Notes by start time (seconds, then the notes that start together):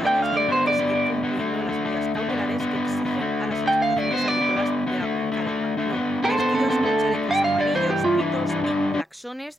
0.03 D3 A3 G5
0.22 F5
0.32 D3 A3
0.37 D5
0.48 D3 B3 C5
0.67 D5
0.78 D3 B3
0.93 D3 B3
1.23 D3 B3
1.39 D3 A3
1.69 D3 A3
1.85 D3 A3
2.15 D3 A3
2.29 D3 B3
2.60 D3 B3
2.75 D3 B3
3.05 D3 B3
3.21 D3 A3
3.51 D3 A3
3.66 D3 A3 G5
3.82 F5
3.96 D3 A3 D5
4.10 D3 B3 C5
4.28 D5
4.41 D3 B3
4.56 D3 B3
4.87 D3 B3
5.02 D3 A3
5.32 D3 A3
5.47 D3 A3
5.77 D3 A3
5.92 D3 B3
6.22 D3 B3 A4 C5
6.38 D3 B3 A4 C5
6.54 C4 A4
6.68 D3 B3 C4 A4
6.83 D3 A3 A4
7.14 D3 A3
7.28 G2 D3 G5
7.44 F5
7.58 G2 D3 D5
7.74 G2 E3 C5
7.90 G4
8.04 G2 E3 F4
8.18 G2 E3 D4
8.49 G2 E3
8.64 G2 D3
8.94 G2 D3